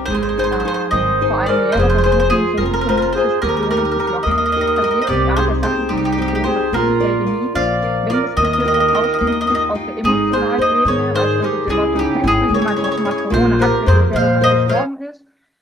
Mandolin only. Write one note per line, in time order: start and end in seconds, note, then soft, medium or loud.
0.06 0.13 C5 medium
0.15 0.21 C5 medium
0.23 0.28 C5 medium
0.29 0.37 C5 soft
0.39 0.43 C5 medium
0.44 0.51 C5 medium
0.52 0.59 C5 medium
0.60 0.67 C5 medium
0.68 0.73 C5 medium
0.74 0.82 C5 medium
0.91 1.43 D#5 medium
1.46 1.72 D5 medium
1.72 1.78 C5 medium
1.80 1.88 C5 medium
1.90 1.97 C5 medium
1.98 2.02 C5 medium
2.04 2.11 C5 medium
2.12 2.18 C5 medium
2.20 2.27 C5 medium
2.30 2.59 G#4 medium
2.58 2.64 A#4 medium
2.66 2.72 A#4 soft
2.74 2.80 A#4 medium
2.81 2.88 A#4 medium
2.89 2.96 A#4 medium
2.97 3.01 A#4 medium
3.02 3.10 A#4 medium
3.13 3.39 C5 medium
3.42 3.48 A#4 medium
3.49 3.56 A#4 medium
3.57 3.61 A#4 medium
3.63 3.69 A#4 soft
3.71 3.76 A#4 medium
3.77 3.84 A#4 soft
3.85 3.90 A#4 soft
3.91 3.99 A#4 soft
4.00 4.06 A#4 medium
4.07 4.16 A#4 medium
4.23 4.30 D#5 medium
4.31 4.36 D#5 medium
4.38 4.44 D#5 medium
4.46 4.51 D#5 medium
4.52 4.60 D#5 medium
4.61 4.66 D#5 medium
4.67 4.75 D#5 medium
4.76 4.83 D#5 medium
4.84 4.90 D#5 medium
4.91 4.98 D#5 soft
5.02 5.07 D#5 medium
5.07 5.34 D5 medium
5.36 5.44 C5 medium
5.63 5.89 C5 medium
5.89 5.96 G4 medium
5.97 6.04 G4 medium
6.05 6.11 G4 medium
6.12 6.21 G4 medium
6.22 6.27 G4 medium
6.28 6.34 G4 medium
6.35 6.43 G4 medium
6.44 6.73 C5 medium
6.74 7.52 A#4 medium
7.55 8.07 F5 loud
8.10 8.17 D5 medium
8.37 8.43 D#5 medium
8.44 8.52 D#5 medium
8.53 8.59 D#5 medium
8.60 8.67 D#5 soft
8.68 8.73 D#5 medium
8.74 8.79 D#5 medium
8.80 8.87 D#5 medium
8.88 8.93 D#5 medium
8.95 9.03 D#5 medium
9.04 9.11 D#5 soft
9.14 9.17 D#5 medium
9.19 9.26 D#5 soft
9.27 9.31 D#5 medium
9.32 9.40 D#5 soft
9.41 9.46 D#5 medium
9.47 9.54 D#5 medium
9.55 9.62 D#5 medium
10.05 10.30 G#4 medium
10.33 10.61 C5 medium
10.62 10.86 D#5 medium
10.88 11.13 C#5 medium
11.16 11.40 C5 medium
11.44 11.68 A#4 medium
11.70 11.95 G#4 medium
11.99 12.25 G4 medium
12.28 12.51 G#4 medium
12.54 12.59 C#5 medium
12.62 12.66 C#5 medium
12.68 12.73 C#5 medium
12.76 12.81 C#5 soft
12.84 12.89 C#5 medium
12.92 12.96 C#5 medium
12.97 13.03 C#5 medium
13.05 13.10 C#5 soft
13.11 13.17 C#5 medium
13.18 13.24 C#5 soft
13.34 13.59 C5 medium
13.62 13.87 A#4 medium
13.88 13.96 C5 medium
14.16 14.44 F5 medium
14.44 14.51 D#5 loud
14.69 14.88 F5 medium